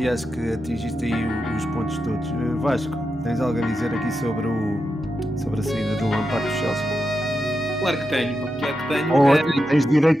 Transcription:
<<
  \new Staff \with { instrumentName = "Soprano saxophone" } { \time 4/4 \key dis \minor \tempo 4 = 96 r1 | r1 | r4 cis''8 eis''8 dis''2~ | dis''2. r4 | }
  \new Staff \with { instrumentName = "Synth arpeggio sound" } { \time 4/4 \key dis \minor r1 | r1 | r16 fis'16 r8 gis'16 r16 fis''16 r8 fis'16 r8 gis'16 r16 fis''16 r16 | r16 fis'16 r8 gis'16 r16 fis''16 r8 fis'16 dis''16 r16 ais'16 ais'16 fis'16 fis'16 | }
  \new Staff \with { instrumentName = "Clean electric guitar" } { \time 4/4 \key dis \minor r4. r16 <dis cis' eis' fis'>16 <dis cis' eis' fis'>16 <dis cis' eis' fis'>4.~ <dis cis' eis' fis'>16~ | <dis cis' eis' fis'>4.~ <dis cis' eis' fis'>16 <dis cis' eis' fis'>16 <dis cis' eis' fis'>16 <dis cis' eis' fis'>4.~ <dis cis' eis' fis'>16 | r4. r16 <gis fis' ais' b' cis''>16 <gis fis' ais' b' cis''>16 <gis fis' ais' b' eis''>4.~ <gis fis' ais' b' eis''>16~ | <gis fis' ais' b' eis''>4.~ <gis fis' ais' b' eis''>16 <gis fis' ais' b' cis''>16 <gis fis' ais' b' cis''>16 <gis fis' ais' b' eis''>8 <gis fis' ais' b' cis''>8 <gis fis' ais' b' cis''>8 r16 | }
  \new Staff \with { instrumentName = "Analog synth pad" } { \time 4/4 \key dis \minor << { <fis dis' eis''>1~ | <fis dis' eis''>1 | <gis b fis'>1~ | <gis b fis'>1 | } \\ { <cis cis'>1~ | <cis cis'>1~ | <cis cis'>1~ | <cis cis'>1 | } >> }
  \new Staff \with { instrumentName = "Fingered electric bass" } { \clef bass \time 4/4 \key dis \minor dis,1~ | dis,1 | gis,,1~ | gis,,1 | }
>>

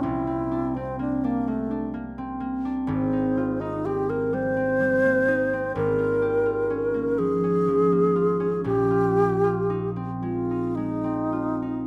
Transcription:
<<
  \new Staff \with { instrumentName = "Alto flute" } { \time 6/8 \key bes \dorian \tempo 4. = 41 fes'8. c'16 d'16 bes16 a8 r4 | c'8. ees'16 g'16 bes'16 c''4. | bes'4. aes'4. | g'4~ g'16 r16 f'8 ees'4 | }
  \new Staff \with { instrumentName = "Harp" } { \time 6/8 \key bes \dorian <c, c bes c'>16 c'16 d'16 c'16 bes16 d'16 bes16 d'16 bes16 c'16 bes16 d'16 | <aes,, aes,>16 ees'16 f'16 ees'16 c'16 bes16 g16 c'16 g16 bes16 ees'16 c'16 | <aes,, aes,>16 f'16 g'16 f'16 des'16 bes16 f16 des'16 f16 bes16 f'16 des'16 | <bes,, bes,>16 f'16 g'16 f'16 ees'16 c'16 aes16 ees'16 aes16 c'16 f'16 ees'16 | }
>>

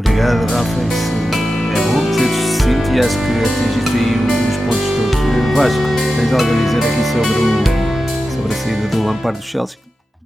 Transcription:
<<
  \new Staff \with { instrumentName = "Felt piano" } { \time 6/8 \key a \dorian \tempo 4. = 47 a'4 b'4 d''4 | a'4 b'4 d''4 | a'4 c''4 d''4 | b'4 c''4 e''4 | }
  \new Staff \with { instrumentName = "Cello" } { \time 6/8 \key a \dorian r2 fis'16 g'16 fis'8 | e'8 d'8 c'8 b4 g'8 | fis'4. e'8 d'8 fis'8 | e'8. c'16 d'8 e'4 r8 | }
  \new Staff \with { instrumentName = "Clean electric guitar" } { \time 6/8 \key a \dorian a,4 b8 e'8 b8 e'8 | g4 d'4 d'4 | d4 c'8 fis'8 c'8 fis'8 | c4 b8 e'8 b8 e'8 | }
  \new Staff \with { instrumentName = "Pedal steel guitar" } { \time 6/8 \key a \dorian <a b e'>2. | <g d' b' fis''>2. | <d a c'>2. | <c g e'>2. | }
  \new Staff \with { instrumentName = "Picked electric bass" } { \clef bass \time 6/8 \key a \dorian a,,2. | g,,2. | d,2. | c,2. | }
  \new DrumStaff \with { instrumentName = "Drums" } \drummode { \time 6/8 <hh bd>8 hh8 hh8 <hh ss>8 hh8 hh8 | <hh bd>8 hh8 hh8 <hh ss>8 hh8 hh8 | <hh bd>8 hh8 hh8 <hh ss>8 hh8 hh8 | <hh bd>8 hh8 hh8 <hh sn>8 hh8 hh8 | }
>>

